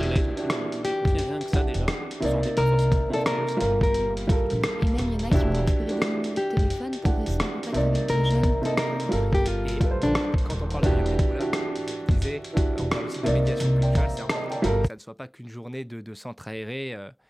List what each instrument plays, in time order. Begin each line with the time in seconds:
Already playing: upright bass E1, upright piano E3 D4 F#4 G4, nylon-string guitar E4
0.03 closed hi-hat
0.16 kick, closed hi-hat
0.36 upright piano E3 D4 F#4, closed hi-hat
0.40 upright piano G4
0.50 cross-stick, closed hi-hat
0.72 closed hi-hat
0.85 nylon-string guitar G4, closed hi-hat
1.05 upright bass F#1, kick, closed hi-hat
1.18 closed hi-hat
1.41 closed hi-hat
1.51 upright piano E3 D4 F#5, kick, closed hi-hat
1.55 upright piano G4
1.74 upright bass E1, closed hi-hat
1.88 cross-stick, closed hi-hat
2.11 closed hi-hat
2.20 upright bass C2, upright piano C3 A#3 D#4, closed hi-hat
2.25 upright piano D5
2.43 closed hi-hat
2.57 upright bass C2, nylon-string guitar A#4, closed hi-hat
2.79 closed hi-hat
2.92 kick, closed hi-hat
3.10 upright piano C3 A#3 D#4, nylon-string guitar A4, closed hi-hat
3.14 upright piano D5
3.26 nylon-string guitar A#4, cross-stick, closed hi-hat
3.48 closed hi-hat
3.57 upright bass G1, upright piano G3 F4 G4, closed hi-hat
3.61 upright piano A#4
3.81 nylon-string guitar A#4, kick, closed hi-hat
3.94 closed hi-hat
4.17 closed hi-hat
4.27 upright piano G3 F4 A4, kick, closed hi-hat
4.32 upright piano A#4
4.50 upright bass A#1, closed hi-hat
4.63 cross-stick, closed hi-hat
4.82 kick
4.87 closed hi-hat
4.98 upright bass D#1, cross-stick, closed hi-hat
5.19 closed hi-hat
5.31 upright bass E1, upright piano E3 D4 F#4, nylon-string guitar E4, kick, closed hi-hat
5.35 upright piano G4
5.55 closed hi-hat
5.67 kick, closed hi-hat
5.88 upright piano E3 D4 F#4, closed hi-hat
5.92 upright piano G4
6.02 cross-stick, closed hi-hat
6.24 closed hi-hat
6.36 nylon-string guitar G4, closed hi-hat
6.57 upright bass F#1, kick, closed hi-hat
6.70 closed hi-hat
6.93 closed hi-hat
7.03 upright piano E3 D4 F#5, kick, closed hi-hat
7.07 upright piano G4
7.26 upright bass E1, closed hi-hat
7.40 cross-stick, closed hi-hat
7.63 closed hi-hat
7.73 upright bass C2, upright piano C3 A#3 D#4, closed hi-hat
7.77 upright piano D5
7.95 closed hi-hat
8.08 upright bass C2, nylon-string guitar A#4, closed hi-hat
8.30 closed hi-hat
8.43 kick, closed hi-hat
8.62 upright piano C3 A#3 D#4, nylon-string guitar A4, closed hi-hat
8.66 upright piano D#5
8.77 nylon-string guitar A#4, cross-stick, closed hi-hat
9.00 closed hi-hat
9.09 upright bass G1, upright piano G3 F4 A4, closed hi-hat
9.13 upright piano A#4
9.33 nylon-string guitar G4, kick, closed hi-hat
9.46 nylon-string guitar F4, closed hi-hat
9.68 closed hi-hat
9.80 upright piano G3 F4 A4, kick, closed hi-hat
9.84 upright piano B4
9.91 upright piano C5
10.02 upright bass A#1, nylon-string guitar D4, closed hi-hat
10.15 cross-stick, closed hi-hat
10.34 kick
10.38 closed hi-hat
10.50 upright bass D#1, closed hi-hat
10.70 closed hi-hat
10.82 upright bass E1, upright piano E3 D4 F#4, kick, closed hi-hat
10.86 upright piano G4
11.06 closed hi-hat
11.19 kick, closed hi-hat
11.38 upright piano E3 D4 F#4 G4, closed hi-hat
11.53 cross-stick, closed hi-hat
11.76 closed hi-hat
11.88 closed hi-hat
12.09 upright bass F#1, kick, closed hi-hat
12.22 closed hi-hat
12.44 closed hi-hat
12.53 upright piano E3 D4 F#4
12.57 upright piano G4, kick, closed hi-hat
12.78 upright bass E1, closed hi-hat
12.91 cross-stick, closed hi-hat
13.14 closed hi-hat
13.23 upright bass C2, upright piano C3 A#3 D#4, closed hi-hat
13.27 upright piano D5
13.47 closed hi-hat
13.60 upright bass C2, closed hi-hat
13.82 upright piano D5 G5, closed hi-hat
13.95 upright piano F5 A#5, kick, closed hi-hat
14.17 closed hi-hat
14.29 upright piano D#5 A5, cross-stick, closed hi-hat
14.50 upright piano D5 G5, closed hi-hat
14.62 upright bass G1, upright piano G3 F4 A4, closed hi-hat
14.66 upright piano A#4
14.85 kick